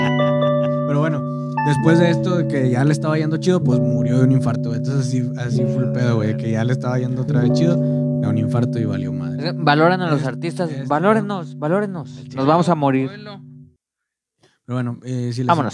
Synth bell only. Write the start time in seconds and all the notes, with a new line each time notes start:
Already playing: B5 B6
0.19 D5 D6
0.41 D5 D6
1.57 A5 A6